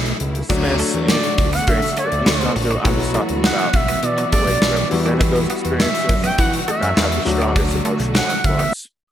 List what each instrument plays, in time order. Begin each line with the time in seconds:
Already playing: analog synth bass B1, string section B2 A3 E4, grand piano A3 B3 E4 F#4
0.06 closed hi-hat
0.20 analog synth bass C#2, closed hi-hat
0.35 closed hi-hat
0.49 analog synth bass D2, string section D3 A3 F#4, grand piano F#3 A3 D4 F#4, clean electric guitar D4, kick, crash
0.64 muted clean electric guitar stroke, closed hi-hat
0.79 clean electric guitar A3, closed hi-hat
0.94 analog synth bass E2, closed hi-hat
1.08 clean electric guitar F#3, analog synth lead D5, snare, tambourine
1.23 muted clean electric guitar stroke, closed hi-hat
1.38 analog synth bass D2, kick, closed hi-hat
1.53 clean electric guitar B3, analog synth lead F#5, closed hi-hat
1.67 analog synth bass D3, analog synth lead E5, kick, closed hi-hat
1.82 closed hi-hat
1.97 clean electric guitar A3, analog synth lead D5, closed hi-hat
2.12 analog synth bass D2, closed hi-hat
2.26 analog synth bass D2, clean electric guitar B3, snare, tambourine
2.40 analog synth lead C5, closed hi-hat
2.56 analog synth bass A#1, muted clean electric guitar stroke, open hi-hat
2.71 clean electric guitar D4, closed hi-hat
2.84 analog synth bass B1, string section E3 B3, grand piano F#3 B3 E4 F#4, clean electric guitar B3, kick, closed hi-hat
3.00 muted clean electric guitar stroke, closed hi-hat
3.14 clean electric guitar A3, closed hi-hat
3.29 analog synth bass D2, closed hi-hat
3.44 clean electric guitar F#3, analog synth lead F#5, snare, tambourine
3.59 muted clean electric guitar stroke, closed hi-hat
3.73 analog synth bass B1, analog synth lead E5, kick, closed hi-hat
3.88 clean electric guitar B3, closed hi-hat
4.03 analog synth bass B2, analog synth lead D5, muted clean electric guitar stroke, closed hi-hat
4.18 clean electric guitar F#3, closed hi-hat
4.32 clean electric guitar A3, analog synth lead D5, kick, closed hi-hat
4.47 analog synth bass B1, closed hi-hat
4.62 analog synth bass B1, clean electric guitar B3, snare, tambourine
4.77 muted clean electric guitar stroke, closed hi-hat
4.90 analog synth bass E2, grand piano G3 B3 E4 F#4, string section G3 F#4, open hi-hat
5.06 clean electric guitar D4, closed hi-hat
5.21 clean electric guitar E4, kick, closed hi-hat
5.36 muted clean electric guitar stroke, closed hi-hat
5.50 clean electric guitar B3, closed hi-hat
5.65 analog synth bass E2, closed hi-hat
5.80 clean electric guitar G3, analog synth lead E5, snare, tambourine
5.94 muted clean electric guitar stroke, closed hi-hat
6.09 analog synth bass F#2, kick, closed hi-hat
6.24 clean electric guitar B3, analog synth lead G5, closed hi-hat
6.38 analog synth bass E3, analog synth lead F#5, kick, closed hi-hat
6.53 closed hi-hat
6.68 clean electric guitar A3, analog synth lead E5, closed hi-hat
6.83 analog synth bass F#2, closed hi-hat
6.97 analog synth bass E2, clean electric guitar B3, snare, tambourine
7.12 closed hi-hat
7.25 analog synth bass D2, string section D3 A3, grand piano F#3 A3 D4 F#4, muted clean electric guitar stroke, open hi-hat
7.42 clean electric guitar D4, closed hi-hat
7.56 clean electric guitar D4, kick, closed hi-hat
7.71 muted clean electric guitar stroke, closed hi-hat
7.85 clean electric guitar A3, closed hi-hat
8.00 analog synth bass B1, closed hi-hat
8.15 clean electric guitar F#3, analog synth lead F#5, snare, tambourine
8.30 muted clean electric guitar stroke, closed hi-hat
8.44 analog synth bass D2, analog synth lead E5, kick, closed hi-hat
8.59 clean electric guitar B3, closed hi-hat